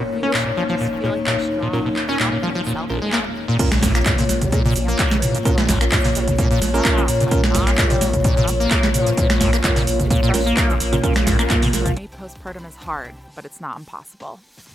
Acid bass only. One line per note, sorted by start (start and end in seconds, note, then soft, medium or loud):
0.23 0.32 C#4 loud
0.34 0.44 A#2 medium
0.46 0.52 A#2 medium
0.57 0.64 F3 medium
0.69 0.75 F3 loud
0.80 0.87 A#2 medium
1.03 1.10 A#2 medium
1.27 1.37 A#2 medium
1.62 1.68 A#2 medium
1.73 1.80 A#2 medium
1.85 1.89 B2 medium
2.09 2.18 C#4 loud
2.20 2.30 A#2 medium
2.32 2.38 A#2 medium
2.43 2.50 F3 loud
2.55 2.61 F3 loud
2.66 2.73 A#2 medium
2.89 3.00 A#1 medium
3.02 3.11 G#3 medium
3.13 3.19 A#3 loud
3.48 3.57 A#2 medium
3.72 3.84 A#1 medium
3.83 3.93 A#2 loud
3.95 3.99 A#3 medium
4.06 4.13 G#2 medium
4.18 4.24 A#2 medium
4.53 4.63 A#2 medium
4.65 4.74 A#2 loud
4.88 5.13 A#3 medium
5.11 5.17 A#2 loud
5.35 5.38 A#2 medium
5.45 5.56 A#2 medium
5.58 5.70 A#1 medium
5.69 5.79 A#2 loud
5.81 5.85 A#3 medium
5.92 5.99 G#2 medium
6.04 6.10 A#2 medium
6.38 6.49 A#2 medium
6.51 6.60 A#2 loud
6.74 6.99 A#3 medium
6.97 7.03 A#2 loud
7.21 7.24 A#2 medium
7.31 7.42 A#2 medium
7.44 7.56 A#1 medium
7.55 7.65 A#2 loud
7.67 7.71 A#3 medium
7.78 7.85 G#2 medium
7.90 7.96 A#2 medium
8.24 8.35 A#2 medium
8.37 8.46 A#2 loud
8.60 8.85 A#3 medium
8.83 8.89 A#2 loud
9.07 9.10 A#2 medium
9.18 9.28 A#2 medium
9.30 9.42 A#1 medium
9.41 9.51 A#2 loud
9.53 9.57 A#3 medium
9.64 9.71 G#2 medium
9.76 9.82 A#2 medium
10.10 10.21 A#2 medium
10.23 10.32 A#2 loud
10.46 10.71 A#3 medium
10.69 10.75 A#2 loud
10.93 10.96 A#2 medium
11.04 11.14 A#2 medium
11.16 11.28 A#1 medium
11.27 11.37 A#2 loud
11.39 11.43 A#3 medium
11.50 11.57 G#2 medium
11.63 11.68 A#2 medium